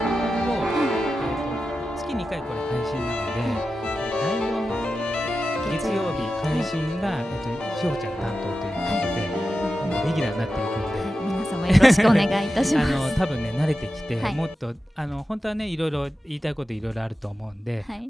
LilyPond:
<<
  \new Staff \with { instrumentName = "Violin" } { \time 2/4 \key d \minor \tempo 4 = 103 g'8 g'8 a'4 | f'4. r8 | a'4 e''8 d''16 bes'16 | cis''8 e''16 d''16 cis''8 a'8 |
bes'16 c''16 d''16 e''16 f''16 e''16 c''16 d''16 | cis''4 d''16 e''16 d''16 cis''16 | bes'4 d''8 c''8 | bes'4 f''8 d''8 |
bes'4 eis''8 d''8 | cis''8 a'8 cis''4 | d''2~ | d''2 | }
  \new Staff \with { instrumentName = "Grand piano" } { \time 2/4 \key d \minor bes,,16 d''16 g16 d''16 a,,16 cis''16 a16 cis''16 | d,16 d''16 a16 d''16 f'16 d''16 a16 d''16 | d,16 d''16 a16 d''16 f'16 d''16 a16 d''16 | a,16 e''16 a16 e''16 g'16 e''16 a16 e''16 |
bes,16 d''16 d'16 d''16 f'16 d''16 d'16 d''16 | a,16 cis''16 e'16 cis''16 a'16 cis''16 e'16 cis''16 | bes,16 d''16 d'16 d''16 a,16 c''16 f'16 c''16 | g,16 e''16 e'16 e''16 f,16 d''16 f'16 d''16 |
g,16 ees''16 ees'16 ees''16 gis,16 b'16 d'16 b'16 | a,16 a'16 e'16 a'16 g'16 a'16 e'16 a'16 | <d, d d' f' a' f''>2~ | <d, d d' f' a' f''>2 | }
  \new Staff \with { instrumentName = "Violin" } { \time 2/4 \key d \minor g'4 g'4 | f'4. r8 | f'2 | g'2 |
f'2 | e'4. r8 | g'4 f'4 | e'4 d'4 |
ees'4 b'4 | g'4. r8 | a'2~ | a'2 | }
  \new Staff \with { instrumentName = "Cello" } { \time 2/4 \key d \minor bes4 f'8 e'16 cis'16 | d'4 r4 | r4 f'4 | e'2 |
d'2 | cis'4 f'8 e'8 | r4 f'4 | g'4 a'4 |
g'8 ees'8 eis'4 | e'4 cis'8 r8 | f2~ | f2 | }
>>